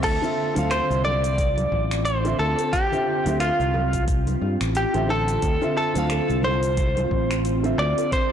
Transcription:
Already playing: D3 C4 F4 G5
0.03 D2 C4 F4 A4, kick, closed hi-hat, crash, shaker
0.22 D3 C4 F4 E5, low conga, shaker
0.55 D2 D3 C4 F4 F5, closed hi-hat, high conga, shaker
0.71 C5, finger snap, closed hi-hat, high bongo, shaker
0.90 C2, shaker
1.04 D5, high bongo, high conga
1.24 closed hi-hat, shaker
1.38 kick, closed hi-hat, shaker
1.57 closed hi-hat, high conga, shaker
1.72 A1, kick
1.91 finger snap, closed hi-hat, shaker
2.05 C5, closed hi-hat, shaker
2.25 D3 C4 F4 E5, closed hi-hat, shaker
2.38 D2 A4, high bongo
2.59 closed hi-hat, high bongo, shaker
2.73 G4, kick, closed hi-hat, shaker
2.92 D3 C4 F4 E5, low conga, shaker
3.26 D2 D3 C4 F4 E5, closed hi-hat, high conga, shaker
3.40 F4, finger snap, closed hi-hat, high bongo, shaker
3.60 C2, shaker
3.74 high bongo, high conga
3.93 kick, closed hi-hat, shaker
4.08 kick, closed hi-hat, shaker
4.27 closed hi-hat, high conga, shaker
4.41 G2, high bongo
4.61 A1, finger snap, closed hi-hat, shaker
4.75 G4, closed hi-hat, shaker
4.94 A1 D3 C4 F4 E5, closed hi-hat, shaker
5.08 D3 C4 F4 A4 G5
5.28 closed hi-hat, shaker
5.42 D2, kick, closed hi-hat, shaker
5.61 D3 C4 F4 E5, low conga, shaker
5.77 A4
5.94 D2 D3 C4 F4 F5, closed hi-hat, high conga, shaker
6.10 finger snap, closed hi-hat, high bongo, shaker
6.30 C2, shaker
6.43 C5, high bongo, high conga
6.63 closed hi-hat, shaker
6.77 kick, closed hi-hat, shaker
6.97 closed hi-hat, high conga, shaker
7.11 A1, kick
7.31 finger snap, closed hi-hat, shaker
7.45 closed hi-hat, shaker
7.63 D3 C4 F4 E5, closed hi-hat, shaker
7.78 D2 D5, high bongo
7.98 closed hi-hat, high bongo, shaker
8.12 C5, kick, closed hi-hat, shaker

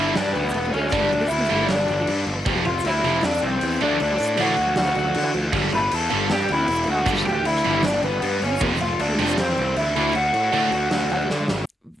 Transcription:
Already playing: G1 G2 D3 G3 E4 E5
0.15 G2 D4 D5, snare, crash
0.33 D2 B3 B4, crash
0.54 E1, crash
0.72 D2 C#4 C#5, crash
0.91 G1 G2 D3 G3 D4 D5, kick, crash
1.12 D2, crash
1.28 E4 E5, crash
1.32 D2
1.50 G1 G2 D3 G3, crash
1.67 G1 D4 D5, snare, crash
1.88 G1, crash
2.07 G2, crash
2.27 G1, crash
2.46 F1 F2 C3 F3, kick, crash
2.65 F1 F4 F5, crash
2.85 D2 E4 E5, crash
3.04 F1 F2 C3 F3, crash
3.23 F2 D4 D5, snare, crash
3.42 C2 C4 C5, crash
3.61 E2, crash
3.80 D2 D3 A3 D4 D5, crash
4.00 D2 D4 D5, crash
4.18 A2, crash
4.37 A2 D3 A3 D4 F#5, crash
4.41 F#4
4.57 D2, crash
4.76 D2 F#4 F#5, snare, crash
4.95 D2, crash
5.14 D3, crash
5.34 D2, crash
5.53 G1 G2 D3 G3, kick, crash
5.72 G1 B4 B5, crash
5.91 E2 A4 A5, crash
6.10 G1 G2 D3 G3, crash
6.30 G2 G4 G5, snare, crash
6.49 D2 E4 E5, crash
6.68 E1, crash
6.87 D2 F#4 F#5, crash
7.06 G1 G2 D3 G3, kick, crash
7.25 D2 G4 G5, crash
7.45 D2 E4 E5, crash
7.64 G1 G2 D3 G3, crash
7.83 G1 D4 D5, snare, crash
8.03 G1 B3 B4, crash
8.22 G2, crash
8.42 G1 C#4 C#5, crash
8.61 F1 F2 C3 F3, kick, crash
8.80 F1 F4 F5, crash
8.99 D2 D4 D5, crash
9.19 F1 F2 C3 F3, crash
9.38 F2 C4 C5, snare, crash
9.57 C2, crash
9.76 D2 E4 E5, crash
9.96 D2 D3 A3 D4, crash
10.15 D2 F#4 F#5, crash
10.33 A2, crash
10.53 A2 D3 A3 D4, crash
10.71 D2, crash
10.91 D2, snare, crash
11.10 D2, crash
11.30 D3, snare
11.48 G#1, snare

